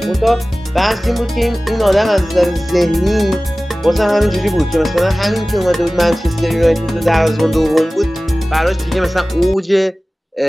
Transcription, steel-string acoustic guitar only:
0.02 0.13 G#3 loud
0.14 0.26 D#3 medium
0.27 0.38 F#4 loud
0.40 0.51 B3 medium
0.52 0.64 D#4 medium
0.65 0.77 D#3 medium
0.78 0.89 F#3 medium
0.91 1.02 F#3 medium
1.03 1.15 F#3 medium
1.16 1.28 B3 medium
1.29 1.40 D#4 medium
1.42 1.53 B3 medium
1.54 1.66 D#4 medium
1.67 1.79 D#3 medium
1.80 1.91 F#3 medium
1.92 2.04 B3 loud
2.05 2.17 D#4 medium
2.18 2.29 E3 medium
2.30 2.42 E4 loud
2.43 2.55 B3 medium
2.56 2.67 C#4 medium
2.69 2.81 E3 medium
2.81 2.93 G#3 medium
2.94 3.05 G#3 medium
3.06 3.19 G#3 medium
3.19 3.31 B3 medium
3.32 3.44 C#4 loud
3.45 3.56 B3 medium
3.58 3.69 C#4 medium
3.71 3.82 E3 medium
3.83 3.95 G#3 medium
3.96 4.07 B3 loud
4.09 4.20 C#4 medium
4.22 4.33 D#3 medium
4.34 4.45 D#4 loud
4.47 4.58 G#3 medium
4.60 4.71 B3 medium
4.72 4.84 D#3 medium
4.85 4.97 F#3 medium
4.98 5.09 F#3 medium
5.10 5.22 F#3 medium
5.23 5.34 G#3 medium
5.36 5.47 B3 medium
5.48 5.60 G#3 medium
5.61 5.72 B3 medium
5.74 5.85 D#3 medium
5.87 5.98 F#3 medium
6.00 6.11 G#3 loud
6.12 6.24 B3 medium
6.25 6.36 E3 medium
6.38 6.49 E4 loud
6.50 6.62 A3 medium
6.63 6.74 C#4 medium
6.76 6.88 E3 medium
6.89 7.00 G#3 medium
7.02 7.13 G#3 medium
7.14 7.26 G#3 medium
7.27 7.38 A3 medium
7.40 7.51 C#4 loud
7.53 7.64 E4 loud
7.65 7.76 E3 medium
7.78 7.89 E3 loud
7.91 8.02 C#4 medium
8.03 8.14 E3 medium
8.16 8.27 E3 medium
8.29 8.40 D#3 medium
8.41 8.53 F#4 loud
8.54 8.65 B3 medium
8.67 8.78 D#4 medium
8.80 8.91 D#3 medium
8.92 9.04 F#3 medium
9.05 9.16 F#3 medium
9.17 9.29 F#3 medium
9.30 9.41 B3 medium
9.42 9.54 D#4 loud

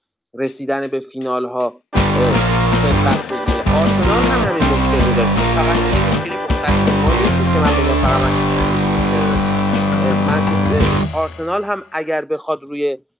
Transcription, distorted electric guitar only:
1.95 2.33 G2 medium
1.95 2.32 D3 loud
1.95 2.33 G3 loud
2.33 2.89 A#2 medium
2.33 2.90 F3 medium
2.33 2.90 A#3 loud
2.90 3.09 G2 medium
2.90 3.09 D3 medium
2.90 3.09 G3 medium
3.66 4.04 G2 loud
3.66 4.02 D3 medium
3.66 4.02 G3 medium
4.02 4.41 A#2 loud
4.02 4.41 F3 loud
4.02 4.41 A#3 medium
4.44 muted distorted electric guitar stroke medium
4.61 4.99 C3 medium
4.61 4.99 G3 loud
4.61 4.99 C4 loud
5.00 5.37 G2 loud
5.00 5.35 D3 loud
5.00 5.36 G3 loud
5.36 5.93 A#2 loud
5.36 5.93 F3 medium
5.36 5.94 A#3 medium
5.93 6.12 G2 medium
5.93 6.12 D3 medium
5.93 6.12 G3 medium
6.68 7.06 G2 medium
6.68 7.07 D3 loud
6.68 7.07 G3 loud
7.09 7.27 A#2 loud
7.09 7.27 F3 loud
7.09 7.27 A#3 loud
7.28 7.64 F2 medium
7.28 7.65 C3 medium
7.28 7.65 F3 medium
7.66 8.03 D3 medium
7.66 8.03 A3 medium
7.66 8.03 D4 loud
8.04 10.79 G2 loud
8.04 10.81 D3 loud
8.04 10.83 G3 loud
10.80 10.97 G2 loud
10.80 10.98 D3 loud
10.80 10.99 G3 medium

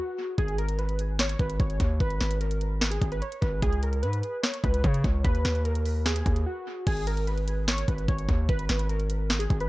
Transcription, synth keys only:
0.00 0.36 F#4 medium
0.38 0.57 G#4 loud
0.58 0.77 A#4 medium
0.79 1.17 B4 medium
1.20 1.38 C#5 medium
1.39 1.58 B4 medium
1.60 1.98 C#5 medium
2.01 2.39 B4 loud
2.41 2.88 A#4 medium
2.91 3.10 G#4 medium
3.12 3.21 B4 medium
3.22 3.40 C#5 medium
3.41 3.60 B4 medium
3.62 3.81 G#4 loud
3.83 4.02 A#4 medium
4.03 4.41 B4 medium
4.43 4.62 C#5 medium
4.64 4.82 B4 medium
4.84 5.22 C#5 medium
5.24 5.62 B4 loud
5.65 6.03 A#4 medium
6.06 6.44 G#4 medium
6.46 6.84 F#4 medium
6.87 7.06 G#4 loud
7.07 7.26 A#4 medium
7.27 7.65 B4 medium
7.69 7.87 C#5 medium
7.88 8.07 B4 medium
8.08 8.46 C#5 medium
8.49 8.87 B4 loud
8.89 9.37 A#4 medium
9.39 9.58 G#4 medium
9.61 9.69 B4 medium

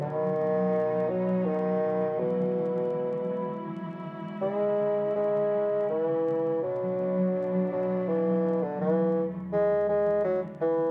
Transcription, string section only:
0.00 4.39 F#3 medium
0.00 2.17 D#4 medium
0.04 2.18 B2 medium
2.20 6.60 G#3 medium
2.20 6.60 E4 medium
4.43 6.62 C#3 medium
6.65 8.79 B2 medium
6.65 8.79 F#3 medium
6.65 8.79 D4 medium
8.79 10.90 E2 medium
8.79 9.51 C#3 medium
8.79 9.52 E3 medium
8.79 9.52 A3 medium
9.52 10.90 D3 medium
9.52 10.90 G#3 medium

